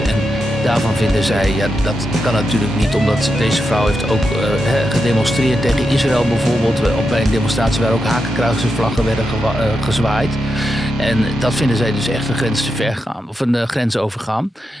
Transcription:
Already playing: lead electric guitar C#5
0.05 picked electric bass C#1, distorted electric guitar C#2 G#2 C#3, kick, closed hi-hat
0.39 picked electric bass C#1, closed hi-hat
0.75 picked electric bass E1, snare, closed hi-hat
1.08 picked electric bass E1, distorted electric guitar C#2 G#2 C#3, kick, closed hi-hat
1.43 picked electric bass G#1, distorted electric guitar C#2 G#2 C#3, kick, closed hi-hat
1.79 kick, closed hi-hat
2.11 picked electric bass A#1, snare, closed hi-hat
2.48 closed hi-hat
2.81 picked electric bass C#1, distorted electric guitar C#2 G#2 C#3, lead electric guitar E5, kick, closed hi-hat
3.16 picked electric bass C#1, closed hi-hat
3.21 lead electric guitar C#5
3.36 lead electric guitar C#5
3.51 picked electric bass E1, snare, closed hi-hat
3.72 lead electric guitar B4
3.86 picked electric bass E1, distorted electric guitar C#2 G#2 C#3, kick, closed hi-hat
4.07 lead electric guitar C#5, snare
4.22 picked electric bass G#1, distorted electric guitar C#2 G#2 C#3, kick, closed hi-hat
4.58 closed hi-hat
4.94 picked electric bass A#1, lead electric guitar C#5, snare, closed hi-hat
5.32 closed hi-hat
5.69 picked electric bass C#1, distorted electric guitar C#2 G#2 C#3, kick, closed hi-hat
5.89 snare
6.06 picked electric bass C#1, closed hi-hat
6.45 picked electric bass E1, snare, closed hi-hat
6.85 picked electric bass E1, distorted electric guitar C#2 G#2 C#3, kick, closed hi-hat
7.07 snare
7.24 picked electric bass G#1, distorted electric guitar C#2 G#2 C#3, kick, closed hi-hat
7.67 kick, closed hi-hat
8.08 picked electric bass A#1, snare, closed hi-hat
8.53 closed hi-hat
8.97 picked electric bass C#1, distorted electric guitar C#2 G#2, kick, crash
9.01 distorted electric guitar C#3

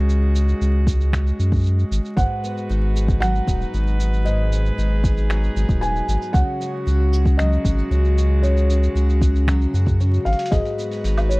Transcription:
Already playing: sub bass C#2, string quartet C#3 G#3 F#4
0.09 shaker
0.35 shaker
0.48 shaker
0.61 sub bass C#2, shaker
0.87 kick, shaker
1.01 shaker
1.13 finger snap, kick, shaker
1.27 shaker
1.39 sub bass F#2, shaker
1.52 kick, shaker
1.55 shaker
1.58 shaker
1.61 shaker
1.63 shaker
1.66 shaker
1.79 shaker
1.91 sub bass G#1, shaker
2.05 shaker
2.17 sub bass G#1, twelve-string acoustic guitar G#2, string quartet F#4 B4, felt piano F#5, kick, shaker
2.44 twelve-string acoustic guitar B3, shaker
2.57 shaker
2.69 sub bass G#1, twelve-string acoustic guitar D#4, shaker
2.96 twelve-string acoustic guitar G#4, shaker
3.08 kick, shaker
3.20 twelve-string acoustic guitar F#3, felt piano F#5, finger snap, shaker
3.35 shaker
3.47 sub bass D#1, twelve-string acoustic guitar D#4, kick, shaker
3.61 shaker
3.74 sub bass G#1, twelve-string acoustic guitar B3, shaker
3.87 shaker
4.00 twelve-string acoustic guitar D#4, shaker
4.13 shaker
4.25 twelve-string acoustic guitar G#2, string quartet G#4, felt piano D#5, shaker
4.52 twelve-string acoustic guitar B3, shaker
4.66 shaker
4.78 sub bass G#1, twelve-string acoustic guitar D#4, shaker
5.04 twelve-string acoustic guitar G#4, kick, shaker
5.17 shaker
5.30 twelve-string acoustic guitar F#3, finger snap, shaker
5.44 shaker
5.56 sub bass G#1, twelve-string acoustic guitar D#4, shaker
5.69 sub bass D#1, kick, shaker
5.81 twelve-string acoustic guitar B3, felt piano G#5, shaker
5.96 shaker
6.08 sub bass G#1, twelve-string acoustic guitar D#4, shaker
6.22 shaker
6.33 sub bass C#2, string quartet C#3 G#3 F#4, twelve-string acoustic guitar C#3, felt piano F#5, kick, shaker
6.61 twelve-string acoustic guitar C#4, shaker
6.87 sub bass C#2, twelve-string acoustic guitar F#4, shaker
7.13 twelve-string acoustic guitar G#4, shaker
7.25 kick, shaker
7.37 twelve-string acoustic guitar F#3, felt piano D#5, finger snap, shaker
7.52 shaker
7.65 sub bass G#1, twelve-string acoustic guitar F#4, kick, shaker
7.78 shaker
7.91 sub bass C#2, twelve-string acoustic guitar C#4, shaker
8.05 shaker
8.17 twelve-string acoustic guitar F#4, shaker
8.42 twelve-string acoustic guitar C#3, felt piano C#5, shaker
8.57 shaker
8.70 twelve-string acoustic guitar C#4, shaker
8.83 shaker
8.95 sub bass C#2, twelve-string acoustic guitar F#4, shaker
9.09 shaker
9.21 twelve-string acoustic guitar G#4, kick, shaker
9.35 shaker
9.47 twelve-string acoustic guitar F#3, finger snap, kick, shaker
9.61 shaker
9.74 sub bass F#2, twelve-string acoustic guitar F#4, shaker
9.86 kick, shaker
10.00 twelve-string acoustic guitar C#4, shaker
10.14 shaker
10.25 sub bass G#1, twelve-string acoustic guitar F#4, felt piano F5, closed hi-hat
10.33 closed hi-hat
10.39 closed hi-hat
10.46 closed hi-hat
10.51 sub bass G#1, twelve-string acoustic guitar G#2, string quartet G#3 F#4 B4, music box G#4, felt piano D#5, kick, open hi-hat, shaker
10.65 open hi-hat, shaker
10.78 twelve-string acoustic guitar B3, shaker
10.92 open hi-hat, shaker
11.04 sub bass G#1, twelve-string acoustic guitar D#4, open hi-hat, shaker
11.18 open hi-hat, low woodblock, shaker
11.29 twelve-string acoustic guitar B3, felt piano C#5, shaker

